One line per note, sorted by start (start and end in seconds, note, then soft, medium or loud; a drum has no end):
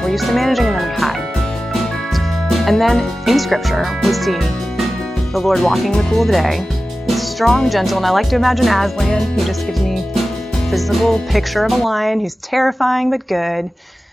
0.00 0.44 C#2 medium
0.00 0.21 E4 soft
0.00 0.19 C#5 medium
0.00 0.19 G#5 medium
0.00 closed hi-hat medium
0.04 0.21 G#3 soft
0.04 0.21 C#4 soft
0.20 0.40 C#3 medium
0.20 0.41 E3 medium
0.20 0.41 G#3 medium
0.20 0.40 C#4 medium
0.20 0.38 E4 medium
0.20 0.57 C#5 medium
0.20 0.60 F#5 medium
0.20 snare loud
0.20 closed hi-hat medium
0.39 0.59 G#3 soft
0.39 0.60 C#4 soft
0.39 0.59 E4 medium
0.58 1.20 G#1 medium
0.58 0.96 E3 medium
0.58 0.96 G#3 medium
0.58 0.98 C#4 medium
0.58 0.77 G#4 medium
0.58 0.78 E5 medium
0.58 kick loud
0.58 closed hi-hat medium
0.62 0.97 E4 medium
0.78 1.15 B4 medium
0.78 1.15 G#5 loud
0.78 closed hi-hat medium
0.96 1.16 C#3 medium
0.96 1.16 E3 medium
0.96 1.17 G#3 medium
0.96 1.17 C#4 medium
0.96 1.15 E4 medium
0.96 snare loud
0.96 closed hi-hat medium
1.15 1.35 G#3 soft
1.15 1.35 C#4 soft
1.15 1.35 E4 medium
1.15 1.35 A4 medium
1.15 1.34 F#5 loud
1.34 1.97 A1 medium
1.34 1.54 A2 medium
1.34 1.54 E3 medium
1.34 1.55 A3 medium
1.34 1.55 C#4 medium
1.34 1.53 E4 medium
1.34 1.71 A4 medium
1.34 1.70 E5 loud
1.34 kick loud
1.34 closed hi-hat medium
1.55 1.73 A3 soft
1.55 1.74 C#4 soft
1.55 1.74 E4 soft
1.55 closed hi-hat medium
1.71 1.93 A2 medium
1.71 1.93 E3 medium
1.71 1.93 A3 medium
1.71 1.92 C#4 medium
1.71 1.91 E4 medium
1.71 1.91 A4 medium
1.71 1.91 E5 medium
1.71 snare loud
1.71 closed hi-hat medium
1.91 2.11 A3 soft
1.91 2.12 C#4 medium
1.91 2.11 E4 medium
1.91 2.65 E4 medium
1.91 2.64 C#5 medium
2.11 2.73 E2 medium
2.11 2.50 E3 medium
2.11 2.50 A3 medium
2.11 2.51 C#4 medium
2.11 2.51 E4 medium
2.11 kick loud
2.11 closed hi-hat medium
2.31 closed hi-hat medium
2.50 2.69 A2 medium
2.50 2.69 E3 loud
2.50 2.70 A3 loud
2.50 2.69 C#4 loud
2.50 2.67 E4 loud
2.50 snare loud
2.50 closed hi-hat medium
2.68 2.89 A3 soft
2.68 2.88 C#4 medium
2.68 2.88 E4 medium
2.88 3.49 F#1 medium
2.88 3.07 F#2 medium
2.88 3.08 C#3 medium
2.88 3.07 F#3 medium
2.88 3.08 A#3 medium
2.88 3.24 C#4 medium
2.88 3.07 C#4 medium
2.88 3.06 F#4 loud
2.88 3.26 A#4 medium
2.88 kick loud
2.88 closed hi-hat medium
3.07 3.26 F#3 soft
3.07 3.26 A#3 soft
3.07 3.26 C#4 medium
3.07 3.26 F#4 medium
3.07 closed hi-hat medium
3.26 3.45 F#2 medium
3.26 3.45 C#3 medium
3.26 3.46 F#3 medium
3.26 3.46 A#3 medium
3.26 3.45 C#4 medium
3.26 3.44 F#4 medium
3.26 3.62 A#4 medium
3.26 3.62 F#5 loud
3.26 snare medium
3.26 closed hi-hat medium
3.45 3.63 F#3 soft
3.45 3.65 A#3 soft
3.45 3.65 C#4 medium
3.45 3.64 F#4 medium
3.64 4.26 C#2 medium
3.64 4.02 F#3 medium
3.64 4.02 A#3 medium
3.64 4.03 C#4 medium
3.64 4.03 F#4 medium
3.64 3.83 A#4 medium
3.64 3.84 E5 medium
3.64 kick loud
3.64 closed hi-hat medium
3.83 4.20 E4 medium
3.83 4.20 C#5 medium
3.83 closed hi-hat medium
4.02 4.21 F#2 medium
4.02 4.22 C#3 medium
4.02 4.22 F#3 medium
4.02 4.22 A#3 medium
4.02 4.22 C#4 medium
4.02 4.20 F#4 medium
4.02 snare loud
4.02 closed hi-hat medium
4.21 4.41 F#3 soft
4.21 4.42 A#3 soft
4.21 4.41 C#4 soft
4.21 4.40 E4 medium
4.21 4.41 F#4 soft
4.21 4.40 C#5 medium
4.40 5.01 B1 medium
4.40 4.60 B2 medium
4.40 4.61 F#3 medium
4.40 4.61 B3 medium
4.40 4.61 D#4 medium
4.40 4.76 F#4 medium
4.40 4.59 F#4 medium
4.40 4.78 D#5 medium
4.40 kick loud
4.40 closed hi-hat medium
4.59 4.79 B3 soft
4.59 4.79 D#4 soft
4.59 4.79 F#4 medium
4.59 closed hi-hat medium
4.78 4.98 B2 medium
4.78 4.98 F#3 medium
4.78 4.99 B3 medium
4.78 4.99 D#4 medium
4.78 5.15 F#4 medium
4.78 4.97 F#4 medium
4.78 5.14 D#5 medium
4.78 snare loud
4.78 closed hi-hat medium
4.98 5.16 B3 soft
4.98 5.17 D#4 medium
4.98 5.17 F#4 medium
5.16 5.78 F#1 medium
5.16 5.54 F#3 medium
5.16 5.54 B3 medium
5.16 5.55 D#4 medium
5.16 5.56 F#4 medium
5.16 kick loud
5.16 closed hi-hat medium
5.36 closed hi-hat medium
5.55 5.74 B2 medium
5.55 5.74 F#3 medium
5.55 5.74 B3 medium
5.55 5.75 D#4 loud
5.55 5.72 F#4 loud
5.55 snare medium
5.74 5.93 B3 soft
5.74 5.94 D#4 soft
5.74 5.93 F#4 medium
5.74 snare medium
5.92 6.12 E2 medium
5.92 6.54 E2 medium
5.92 6.12 B2 medium
5.92 6.13 E3 medium
5.92 6.12 G#3 loud
5.92 6.12 B3 loud
5.92 6.11 E4 loud
5.92 kick loud
5.92 crash medium
6.12 6.30 E3 soft
6.12 6.31 G#3 soft
6.12 6.32 B3 medium
6.12 6.31 E4 medium
6.12 closed hi-hat medium
6.31 6.51 E3 medium
6.31 6.51 G#3 medium
6.31 6.50 B3 medium
6.31 6.49 E4 medium
6.31 snare medium
6.31 closed hi-hat medium
6.50 7.08 E3 medium
6.50 7.08 G#3 medium
6.50 7.08 B3 medium
6.50 7.11 E4 medium
6.50 closed hi-hat medium
6.70 7.31 B1 medium
6.70 kick loud
6.70 closed hi-hat medium
6.89 closed hi-hat medium
7.08 7.28 E3 medium
7.08 7.28 G#3 medium
7.08 7.27 B3 medium
7.08 7.25 E4 medium
7.08 snare loud
7.08 closed hi-hat medium
7.26 7.47 E3 soft
7.26 7.47 G#3 medium
7.26 7.47 B3 medium
7.26 7.46 E4 soft
7.26 closed hi-hat medium
7.47 8.08 A1 medium
7.47 7.66 A2 medium
7.47 7.66 E3 medium
7.47 7.66 A3 loud
7.47 7.66 C#4 loud
7.47 7.64 E4 medium
7.47 kick loud
7.47 closed hi-hat medium
7.66 7.85 A3 soft
7.66 7.85 C#4 medium
7.66 7.85 E4 medium
7.66 closed hi-hat medium
7.84 8.04 E3 medium
7.84 8.04 A3 medium
7.84 8.04 C#4 medium
7.84 8.02 E4 medium
7.84 snare medium
7.84 closed hi-hat medium
8.04 8.60 A3 medium
8.04 8.61 C#4 medium
8.04 8.63 E4 medium
8.04 closed hi-hat medium
8.23 8.84 E1 medium
8.23 kick loud
8.23 closed hi-hat medium
8.43 closed hi-hat medium
8.60 8.80 E3 medium
8.60 8.80 A3 medium
8.60 8.80 C#4 medium
8.60 8.79 E4 medium
8.60 snare loud
8.60 closed hi-hat medium
8.80 9.00 A3 soft
8.80 9.00 C#4 medium
8.80 8.99 E4 medium
8.80 closed hi-hat medium
8.98 9.61 E1 medium
8.98 9.18 E2 medium
8.98 9.19 B2 medium
8.98 9.19 E3 medium
8.98 9.19 G#3 loud
8.98 9.18 B3 loud
8.98 9.17 E4 loud
8.98 kick loud
8.98 closed hi-hat medium
9.18 9.36 E3 soft
9.18 9.37 G#3 medium
9.18 9.38 B3 medium
9.18 9.38 E4 medium
9.18 closed hi-hat medium
9.37 9.57 E3 medium
9.37 9.57 G#3 medium
9.37 9.57 B3 medium
9.37 9.56 E4 medium
9.37 snare loud
9.37 closed hi-hat medium
9.57 10.13 E3 soft
9.57 10.14 G#3 medium
9.57 10.16 B3 medium
9.57 10.14 E4 medium
9.57 closed hi-hat medium
9.76 10.37 B1 medium
9.76 kick loud
9.76 closed hi-hat medium
9.96 closed hi-hat medium
10.14 10.33 E3 medium
10.14 10.34 G#3 medium
10.14 10.33 B3 medium
10.14 10.31 E4 medium
10.14 snare loud
10.14 closed hi-hat loud
10.32 10.52 E3 soft
10.32 10.53 G#3 soft
10.32 10.53 B3 medium
10.32 10.52 E4 medium
10.32 closed hi-hat medium
10.52 11.14 E1 medium
10.52 10.72 E2 medium
10.52 10.72 B2 medium
10.52 10.72 E3 medium
10.52 10.72 G#3 medium
10.52 10.71 B3 loud
10.52 10.70 E4 medium
10.52 kick loud
10.52 closed hi-hat medium
10.71 10.89 E3 soft
10.71 10.90 G#3 medium
10.71 10.91 B3 medium
10.71 10.91 E4 medium
10.71 closed hi-hat medium
10.90 11.10 E3 medium
10.90 11.10 G#3 medium
10.90 11.11 B3 medium
10.90 11.10 E4 medium
10.90 snare medium
10.90 closed hi-hat medium
11.11 11.67 E3 soft
11.11 11.68 G#3 medium
11.11 11.70 B3 medium
11.11 11.68 E4 medium
11.11 closed hi-hat medium
11.30 11.84 B1 medium
11.30 kick loud
11.30 closed hi-hat medium
11.50 closed hi-hat medium
11.69 11.84 E3 medium
11.69 11.84 G#3 medium
11.69 11.84 B3 medium
11.69 11.84 E4 medium
11.69 snare loud
11.69 closed hi-hat medium